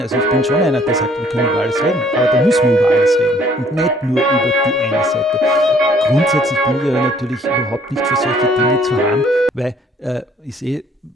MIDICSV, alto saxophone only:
0, 0, Header, 1, 2, 480
1, 0, Start_track
1, 0, Tempo, 506757
1, 95, Time_signature, 4, 2, 24, 8
1, 8988, End_track
2, 0, Start_track
2, 0, Title_t, "Alto saxophone"
2, 0, Program_c, 0, 65
2, 122, Note_on_c, 0, 68, 102
2, 838, Note_on_c, 0, 70, 101
2, 852, Note_off_c, 0, 68, 0
2, 1793, Note_on_c, 0, 73, 102
2, 1807, Note_off_c, 0, 70, 0
2, 2024, Note_on_c, 0, 75, 118
2, 2038, Note_off_c, 0, 73, 0
2, 2270, Note_on_c, 0, 71, 127
2, 2284, Note_off_c, 0, 75, 0
2, 3703, Note_off_c, 0, 71, 0
2, 3948, Note_on_c, 0, 73, 114
2, 4661, Note_on_c, 0, 75, 115
2, 4676, Note_off_c, 0, 73, 0
2, 5862, Note_on_c, 0, 73, 104
2, 5877, Note_off_c, 0, 75, 0
2, 6359, Note_on_c, 0, 70, 86
2, 6373, Note_off_c, 0, 73, 0
2, 6827, Note_off_c, 0, 70, 0
2, 7792, Note_on_c, 0, 66, 102
2, 8513, Note_on_c, 0, 68, 106
2, 8527, Note_off_c, 0, 66, 0
2, 8760, Note_on_c, 0, 71, 127
2, 8774, Note_off_c, 0, 68, 0
2, 8988, Note_off_c, 0, 71, 0
2, 8988, End_track
0, 0, End_of_file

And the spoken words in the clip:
Also ich bin schon einer, der sagt, wir können über alles reden. Aber da müssen wir über alles reden und nicht nur über die eine Seite. Grundsätzlich bin ich ja natürlich überhaupt nicht für solche Dinge zu haben, weil äh, ist eh